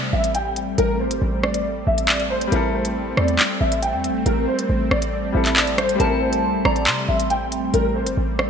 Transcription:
Already playing: C3 G3 A3 C4 E4 A4 D5
0.13 A1 E5
0.24 closed hi-hat
0.35 G5, closed hi-hat
0.56 closed hi-hat
0.78 A1 A#4, closed hi-hat
1.00 C5
1.11 G1, closed hi-hat
1.22 A1
1.43 D5, cross-stick
1.54 closed hi-hat
1.87 A1 E5
1.98 closed hi-hat
2.09 D5, clap, closed hi-hat
2.20 closed hi-hat
2.30 C5
2.41 closed hi-hat
2.47 G3 C4
2.52 A1 G3 E4 A#4, closed hi-hat
2.56 A4
2.74 C5
2.85 closed hi-hat
3.17 E2 D5, cross-stick
3.28 closed hi-hat
3.39 clap, closed hi-hat
3.61 A1 E5
3.72 closed hi-hat
3.82 G5, closed hi-hat
3.93 E2
4.04 closed hi-hat
4.10 A1
4.26 A1 A#4, closed hi-hat
4.48 C5
4.59 closed hi-hat
4.69 A1
4.91 A1 D5, cross-stick
5.02 closed hi-hat
5.32 A1 G3 C4 E4 E5
5.37 A4
5.45 clap, closed hi-hat
5.56 D5, clap, closed hi-hat
5.67 closed hi-hat
5.78 C5, cross-stick, closed hi-hat, open hi-hat
5.89 closed hi-hat
5.95 G3 C4
6.00 A1 E4 A#4 A5, closed hi-hat
6.04 A4
6.22 C5
6.33 closed hi-hat
6.43 C2
6.54 A1
6.65 A1 D5 A#5, cross-stick
6.76 closed hi-hat
6.87 C3 C6, clap, closed hi-hat
7.08 A1 E5
7.20 closed hi-hat
7.30 G5, closed hi-hat
7.52 closed hi-hat
7.74 A1 A#4, closed hi-hat
7.95 C5
8.06 G1, closed hi-hat
8.17 A1
8.39 D5, cross-stick

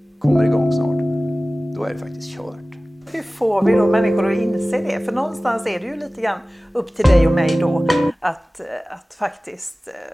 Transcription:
Already playing: G3 F4 A4 C5
0.24 D3 C4
0.31 F4
0.35 E5
3.62 G3 F4
3.69 A4 C5
7.04 D3 F3 C4 E4 C5, kick, closed hi-hat
7.49 closed hi-hat
7.89 D4 B4, cross-stick, closed hi-hat

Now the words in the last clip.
kommer igång snart, då är det faktiskt kört. Hur får vi då människor att inse det? För någonstans är det ju lite grann upp till dig och mig då att, eh, att faktiskt eh,